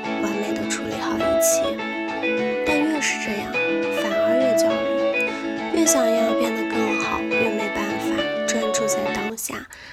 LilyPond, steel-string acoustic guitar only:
\new Staff \with { instrumentName = "Steel-string acoustic guitar" } { \time 4/4 \key a \major \tempo 4 = 206 <a, e a cis' e'>8 <a cis' e'>8 <a, e a cis' e'>8 <a cis' e'>8 <e a cis' e'>8 <a cis' e'>8 <a, e a cis' e'>8 <a cis' e'>8 | <a, e a cis' e'>8 <a cis' e'>8 <a, e a cis' e'>8 <a cis' e'>8 <e a cis' e'>8 <a cis' e'>8 <a, e a cis' e'>8 <a cis' e'>8 | <d a d' fis'>8 <a d' fis'>8 <d a d' fis'>8 <a d' fis'>8 <d a d' fis'>8 <a d' fis'>8 <d a d' fis'>8 <a d' fis'>8 | <e, b, e gis d' e'>8 <e gis d' e'>8 <e, b, e gis d' e'>8 <e gis d' e'>8 <e gis d' e'>8 <e gis d' e'>8 <e, b, e gis d' e'>8 <e gis d' e'>8 |
<a, e a cis' e'>8 <a cis' e'>8 <a, e a cis' e'>8 <a cis' e'>8 <e a cis' e'>8 <a cis' e'>8 <a, e a cis' e'>8 <a cis' e'>8 | <a, e a cis' e'>8 <a cis' e'>8 <a, e a cis' e'>8 <a cis' e'>8 <e a cis' e'>8 <a cis' e'>8 <a, e a cis' e'>8 <a cis' e'>8 | <a, e a cis' e'>8 <a cis' e'>8 <a, e a cis' e'>8 <a cis' e'>8 <e a cis' e'>8 <a cis' e'>8 <a, e a cis' e'>8 <a cis' e'>8 | <d a d' fis'>8 <a d' fis'>8 <d a d' fis'>8 <a d' fis'>8 <d a d' fis'>8 <a d' fis'>8 <d a d' fis'>8 <a d' fis'>8 | }